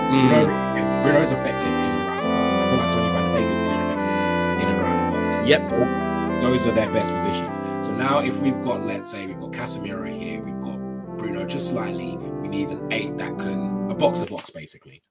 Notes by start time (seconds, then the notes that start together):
Already playing: D2 E3 C4 A4
0.16 F3
0.45 C2 G3 E4 G4
0.74 G3 D4
1.02 C4 G4
1.33 G4
1.61 E2 B3 C4 D4
2.20 F2 A3 B3 C4 D5
2.50 G3
2.77 F3 A3 F4
3.08 B3
3.37 A3 C4 E4 C5
3.67 A3 D4
3.95 F2 G3 D4 B4
4.25 F3
4.54 G3 B3 D4
4.82 B3 C4 A4
5.11 A3 D4 B4
5.41 G3
5.69 E2 C4 G4
5.99 E4
6.27 D4 C5
6.57 C4
6.86 F2 F3 D4 A4
7.17 C4
7.46 G2 E3 C4 E4 G4
8.07 C4
8.38 D4
8.67 G2 D3 B3 E4
8.97 F4
9.28 C2 E3 C4 A4
9.57 E4
9.87 A3 D4 G4
10.17 C4 E4
10.45 G3
11.03 C2 F3 A3 F4 A4
11.34 D4
11.62 C4 D4 F4
11.91 B3 E4
12.20 D3 A3 F4 G4
12.48 A4
12.77 B1 D3 G3 G4 B4
13.07 B3 F4
13.35 G3 E4 G4
13.65 D4
13.94 F3 D4 A4